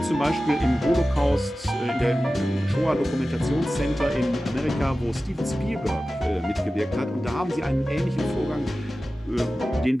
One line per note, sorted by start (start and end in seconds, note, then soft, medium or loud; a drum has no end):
0.00 0.11 F2 medium
0.00 0.43 F3 medium
0.00 0.43 G#3 medium
0.00 0.43 A#3 medium
0.00 0.44 D#4 medium
0.00 0.14 A#5 medium
0.13 0.26 A5 medium
0.13 muted upright bass stroke soft
0.24 0.59 D#2 medium
0.24 kick soft
0.24 hi-hat pedal medium
0.24 ride medium
0.29 0.49 G#5 medium
0.46 0.61 G5 medium
0.46 ride soft
0.59 0.74 D2 medium
0.59 0.84 F5 medium
0.59 kick soft
0.59 ride medium
0.73 0.83 C2 medium
0.81 0.94 A1 medium
0.81 0.94 F3 medium
0.81 0.94 A3 medium
0.81 0.94 C4 medium
0.81 0.94 E4 medium
0.81 0.96 E5 medium
0.81 snare medium
0.94 1.29 C2 loud
0.94 1.18 D5 medium
0.94 kick soft
0.94 hi-hat pedal medium
0.94 ride medium
1.15 1.30 C5 medium
1.15 ride medium
1.29 1.51 G2 medium
1.29 1.45 B4 medium
1.29 kick soft
1.52 muted upright bass stroke soft
1.64 1.99 A2 medium
1.64 kick soft
1.64 hi-hat pedal medium
1.64 ride medium
1.68 1.88 G5 loud
1.89 2.01 F5 loud
1.99 2.34 C3 medium
1.99 kick soft
1.99 ride medium
2.03 2.24 E5 medium
2.24 2.68 D5 medium
2.34 2.69 G2 loud
2.34 2.55 E3 medium
2.34 2.55 G3 medium
2.34 2.55 B3 medium
2.34 2.56 D4 medium
2.34 kick soft
2.34 hi-hat pedal medium
2.34 ride medium
2.56 ride soft
2.69 2.91 C2 medium
2.69 kick soft
2.69 ride medium
2.74 2.86 C5 loud
2.92 3.04 E3 medium
2.92 3.04 G3 medium
2.92 3.04 B3 medium
2.92 3.04 D4 medium
2.92 muted upright bass stroke soft
3.04 3.39 E2 medium
3.04 kick soft
3.04 hi-hat pedal medium
3.04 ride medium
3.27 ride medium
3.39 3.61 B1 medium
3.39 3.93 D3 medium
3.39 3.94 F#3 medium
3.39 3.94 A3 medium
3.39 3.94 C#4 medium
3.39 kick soft
3.39 ride medium
3.62 3.77 B4 medium
3.62 muted upright bass stroke soft
3.62 snare medium
3.75 4.10 A1 loud
3.75 kick soft
3.75 hi-hat pedal medium
3.75 ride medium
3.79 3.99 C#5 medium
3.97 4.12 D5 loud
3.97 ride medium
4.10 4.45 A#1 medium
4.10 snare medium
4.15 4.27 C5 medium
4.22 snare medium
4.33 snare medium
4.45 4.80 G1 medium
4.45 snare medium
4.45 hi-hat pedal medium
4.57 snare medium
4.68 4.80 F2 medium
4.68 4.80 D3 medium
4.68 4.80 G3 medium
4.68 4.80 A3 medium
4.68 4.80 D4 medium
4.68 snare loud
4.80 5.15 F1 medium
4.80 brush sweep soft
4.80 kick medium
4.80 snare soft
4.80 crash medium
5.15 5.29 A1 medium
5.15 kick soft
5.15 snare medium
5.15 hi-hat pedal medium
5.27 5.39 F1 medium
5.38 5.50 D1 medium
5.38 5.84 D3 medium
5.38 5.84 G3 medium
5.38 5.84 A3 medium
5.38 5.84 C4 medium
5.38 snare soft
5.50 5.71 C2 medium
5.50 brush sweep soft
5.50 kick soft
5.50 snare soft
5.73 5.87 F5 medium
5.73 muted upright bass stroke soft
5.86 6.20 D2 medium
5.86 6.09 G5 medium
5.86 kick soft
5.86 snare medium
5.86 hi-hat pedal medium
6.08 6.21 E5 medium
6.08 snare soft
6.21 6.55 D#2 medium
6.21 6.43 F#5 medium
6.21 brush sweep soft
6.21 kick soft
6.21 snare soft
6.44 6.56 F5 medium
6.55 6.90 F#2 medium
6.55 6.79 D#5 medium
6.55 kick soft
6.55 snare medium
6.55 hi-hat pedal medium
6.78 6.91 C#5 medium
6.78 snare soft
6.91 7.25 G#2 medium
6.91 7.44 F#3 medium
6.91 7.44 A#3 medium
6.91 7.44 C4 medium
6.91 7.16 D#4 medium
6.91 brush sweep soft
6.91 kick soft
6.91 snare soft
6.95 7.15 C5 medium
7.12 7.14 D4 soft
7.17 7.28 D#4 soft
7.26 7.61 D#2 medium
7.26 7.50 F#4 medium
7.26 kick soft
7.26 snare medium
7.26 hi-hat pedal medium
7.49 7.62 A#4 medium
7.49 snare soft
7.62 7.96 C#2 medium
7.62 7.85 C5 medium
7.62 brush sweep soft
7.62 kick soft
7.62 snare soft
7.87 7.98 C#5 medium
7.97 8.31 C2 medium
7.97 8.20 A#4 medium
7.97 kick soft
7.97 snare medium
7.97 hi-hat pedal soft
8.18 8.65 F3 medium
8.18 8.65 G#3 medium
8.18 8.65 C4 medium
8.18 8.65 D#4 medium
8.18 8.65 G#4 medium
8.18 snare medium
8.18 ride medium
8.31 8.66 A#1 medium
8.31 brush sweep soft
8.66 9.01 G#1 medium
8.66 kick soft
8.66 snare medium
8.66 hi-hat pedal medium
8.89 snare soft
9.02 9.36 A1 medium
9.02 brush sweep soft
9.02 kick soft
9.02 snare soft
9.37 9.58 A#1 medium
9.37 9.60 D#4 medium
9.37 9.60 A4 medium
9.37 9.60 C5 medium
9.37 9.60 D#5 medium
9.37 kick soft
9.37 snare medium
9.37 hi-hat pedal medium
9.59 9.88 F#3 medium
9.59 9.88 A3 medium
9.59 9.88 C4 medium
9.59 9.88 E4 medium
9.59 9.74 G4 medium
9.59 9.73 C5 medium
9.59 9.74 D#5 medium
9.59 9.73 G5 medium
9.59 muted upright bass stroke soft
9.59 snare soft
9.72 9.88 D2 medium
9.72 9.88 F#4 medium
9.72 9.88 C5 medium
9.72 9.88 D5 medium
9.72 9.88 F#5 medium
9.72 brush sweep soft
9.72 kick soft
9.72 snare soft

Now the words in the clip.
zum Beispiel im Holocaust, äh, in der Shoah-Dokumentationscenter in Amerika, wo Steven Spielberg äh, mitgewirkt hat. Und da haben sie einen ähnlichen Vorgang, äh, den